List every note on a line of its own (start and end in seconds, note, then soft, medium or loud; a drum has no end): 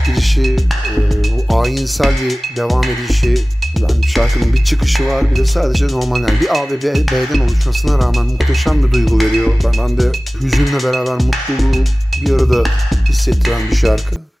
0.00 0.11 C#2 medium
0.05 open hi-hat soft
0.05 claves medium
0.05 shaker medium
0.17 0.92 G#1 loud
0.17 kick loud
0.17 open hi-hat medium
0.17 shaker medium
0.32 shaker soft
0.44 open hi-hat soft
0.44 claves medium
0.58 kick loud
0.58 open hi-hat soft
0.58 shaker medium
0.71 finger snap medium
0.71 open hi-hat medium
0.71 shaker medium
0.85 claves medium
0.85 shaker soft
0.97 1.99 G#1 medium
1.11 kick medium
1.11 open hi-hat soft
1.11 shaker medium
1.24 open hi-hat medium
1.24 claves medium
1.24 shaker medium
1.38 shaker soft
1.50 kick loud
1.50 open hi-hat medium
1.64 open hi-hat soft
1.64 claves medium
1.64 shaker medium
1.77 open hi-hat medium
1.77 shaker medium
1.91 shaker soft
2.03 2.14 F#1 loud
2.03 finger snap medium
2.03 open hi-hat soft
2.03 claves medium
2.17 open hi-hat soft
2.17 shaker medium
2.30 open hi-hat soft
2.30 shaker medium
2.44 claves medium
2.44 shaker soft
2.56 open hi-hat soft
2.70 kick loud
2.70 open hi-hat soft
2.70 shaker medium
2.83 finger snap medium
2.83 open hi-hat soft
2.83 claves medium
2.83 shaker medium
2.97 shaker soft
3.10 3.64 G#1 medium
3.23 kick medium
3.23 open hi-hat soft
3.23 claves medium
3.23 shaker medium
3.36 open hi-hat medium
3.36 shaker medium
3.50 shaker soft
3.62 3.73 D#2 medium
3.62 open hi-hat soft
3.62 claves medium
3.76 kick loud
3.76 open hi-hat soft
3.76 shaker medium
3.89 4.10 C#2 medium
3.89 open hi-hat soft
3.89 shaker medium
4.03 claves medium
4.03 shaker soft
4.15 4.36 F#1 medium
4.15 finger snap medium
4.15 open hi-hat soft
4.29 open hi-hat soft
4.29 shaker medium
4.42 5.17 G#1 loud
4.42 kick loud
4.42 open hi-hat medium
4.42 shaker medium
4.56 claves medium
4.56 shaker soft
4.69 open hi-hat soft
4.82 kick loud
4.82 open hi-hat soft
4.82 shaker medium
4.95 finger snap medium
4.95 open hi-hat medium
4.95 claves medium
4.95 shaker medium
5.10 shaker soft
5.22 6.23 G#1 medium
5.35 kick medium
5.35 open hi-hat soft
5.35 claves medium
5.35 shaker medium
5.48 open hi-hat medium
5.48 shaker medium
5.62 shaker soft
5.75 kick loud
5.75 open hi-hat soft
5.75 claves medium
5.89 open hi-hat soft
5.89 shaker medium
6.01 open hi-hat medium
6.01 shaker medium
6.15 claves medium
6.15 shaker soft
6.28 6.39 G#1 medium
6.28 finger snap medium
6.28 open hi-hat soft
6.42 open hi-hat soft
6.42 shaker medium
6.55 open hi-hat medium
6.55 claves medium
6.55 shaker medium
6.69 shaker soft
6.81 open hi-hat soft
6.95 kick loud
6.95 open hi-hat soft
6.95 claves medium
6.95 shaker medium
7.08 finger snap medium
7.08 open hi-hat medium
7.08 shaker soft
7.22 shaker soft
7.34 7.86 G#1 medium
7.34 claves medium
7.48 kick medium
7.48 open hi-hat soft
7.48 shaker medium
7.61 open hi-hat medium
7.61 shaker medium
7.75 claves medium
7.75 shaker soft
7.87 8.36 G#1 medium
7.87 open hi-hat medium
8.01 kick loud
8.01 open hi-hat soft
8.01 shaker medium
8.14 open hi-hat medium
8.14 claves medium
8.14 shaker medium
8.29 shaker soft
8.40 8.61 C#2 medium
8.40 finger snap medium
8.40 open hi-hat soft
8.54 open hi-hat soft
8.54 claves medium
8.54 shaker medium
8.67 9.42 G#1 loud
8.67 kick loud
8.67 open hi-hat medium
8.67 shaker medium
8.82 shaker soft
8.94 open hi-hat soft
8.94 claves medium
9.07 kick loud
9.07 open hi-hat soft
9.07 shaker medium
9.20 finger snap medium
9.20 open hi-hat medium
9.20 shaker medium
9.34 claves medium
9.34 shaker soft
9.47 10.48 G#1 loud
9.60 kick medium
9.60 open hi-hat soft
9.60 shaker medium
9.73 open hi-hat medium
9.73 claves medium
9.73 shaker soft
9.88 shaker soft
10.00 kick loud
10.00 open hi-hat medium
10.14 open hi-hat soft
10.14 claves medium
10.14 shaker medium
10.26 open hi-hat medium
10.26 shaker medium
10.41 shaker soft
10.53 10.63 G#1 loud
10.53 finger snap medium
10.53 open hi-hat soft
10.53 claves medium
10.67 open hi-hat soft
10.67 shaker medium
10.79 open hi-hat medium
10.79 shaker medium
10.93 claves medium
10.93 shaker soft
11.06 open hi-hat soft
11.20 kick loud
11.20 open hi-hat soft
11.20 shaker medium
11.33 finger snap medium
11.33 open hi-hat medium
11.33 claves medium
11.33 shaker soft
11.47 shaker soft
11.59 12.14 G#1 medium
11.59 open hi-hat soft
11.73 kick medium
11.73 open hi-hat soft
11.73 claves medium
11.73 shaker medium
11.86 open hi-hat medium
11.86 shaker medium
12.00 shaker soft
12.12 12.23 D#2 medium
12.12 open hi-hat medium
12.12 claves medium
12.26 kick loud
12.26 open hi-hat soft
12.26 shaker medium
12.39 12.59 C#2 medium
12.39 open hi-hat medium
12.39 shaker medium
12.52 kick medium
12.52 claves medium
12.52 shaker soft
12.65 12.86 G#1 medium
12.65 finger snap medium
12.65 open hi-hat soft
12.79 open hi-hat soft
12.79 shaker medium
12.92 13.67 G#1 medium
12.92 kick loud
12.92 open hi-hat medium
12.92 shaker medium
13.06 claves medium
13.06 shaker soft
13.19 open hi-hat soft
13.32 kick loud
13.32 open hi-hat soft
13.32 shaker medium
13.45 finger snap medium
13.45 open hi-hat medium
13.45 claves medium
13.45 shaker medium
13.59 shaker soft
13.72 14.16 G#1 medium
13.85 kick medium
13.85 open hi-hat soft
13.85 claves medium
13.85 shaker medium
13.98 open hi-hat medium
13.98 shaker medium
14.12 shaker soft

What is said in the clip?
girişi, e, bu ayinsel bir devam edişi, yani şarkının bir çıkışı var bir de sadece normal yani bir A ve B'den oluşmasına rağmen muhteşem bir duygu veriyor. Ben, ben de hüzünle beraber mutluluğu bir arada hissettiren bir şarkı.